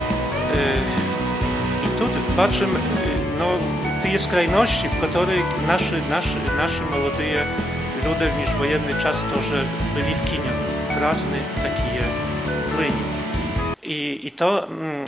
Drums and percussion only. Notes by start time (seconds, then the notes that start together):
0.10 snare, open hi-hat, tambourine
0.33 tambourine
0.54 kick, open hi-hat, tambourine
0.76 kick, tambourine
0.97 snare, open hi-hat, tambourine
1.21 tambourine
1.41 kick, open hi-hat, tambourine
1.85 snare, open hi-hat, tambourine
2.07 tambourine
2.29 kick, open hi-hat, tambourine
2.40 snare
2.50 kick, tambourine
2.73 snare, tambourine
2.94 snare, tambourine
3.05 kick
3.16 kick, closed hi-hat
3.38 closed hi-hat
3.60 closed hi-hat
3.82 closed hi-hat
4.04 snare, closed hi-hat
4.26 closed hi-hat
4.48 kick, closed hi-hat
4.70 kick, closed hi-hat
4.92 kick, closed hi-hat
5.14 closed hi-hat
5.37 closed hi-hat
5.59 closed hi-hat
5.81 snare, closed hi-hat
6.03 closed hi-hat
6.25 kick, closed hi-hat
6.47 kick, snare, closed hi-hat
6.70 closed hi-hat
6.92 closed hi-hat
7.14 closed hi-hat
7.36 closed hi-hat
7.58 snare, closed hi-hat
7.80 closed hi-hat
8.02 kick, closed hi-hat
8.25 kick, closed hi-hat
8.46 kick, closed hi-hat
8.69 closed hi-hat
8.91 closed hi-hat
9.14 closed hi-hat
9.35 snare, closed hi-hat
9.58 closed hi-hat
9.80 kick, snare
9.91 high tom
10.02 mid tom
10.12 floor tom
10.24 kick, closed hi-hat
10.46 closed hi-hat
10.68 closed hi-hat
10.90 closed hi-hat
11.12 snare, closed hi-hat
11.34 closed hi-hat
11.57 kick, closed hi-hat
11.78 kick, closed hi-hat
12.00 kick, closed hi-hat
12.23 closed hi-hat
12.45 closed hi-hat
12.67 closed hi-hat
12.89 snare, closed hi-hat
13.12 closed hi-hat
13.34 kick, closed hi-hat
13.56 kick, closed hi-hat